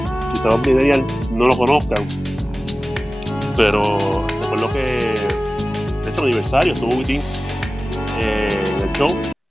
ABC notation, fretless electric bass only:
X:1
M:4/4
L:1/16
Q:"Swing 16ths" 1/4=103
K:F#m
V:1 name="Fretless electric bass" clef=bass
C,,3 A,,, A,,,4 z2 F,,,6 | E,,,4- E,,, z G,,,8- G,,,2- | G,,,2 E,,,4 G,,,8 B,,,2 | F,,,8- F,,,2 C,,6 |]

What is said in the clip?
Quizás los millennials no lo conozcan, pero recuerdo que, de hecho, en aniversario estuvo Vitín eh, en el show,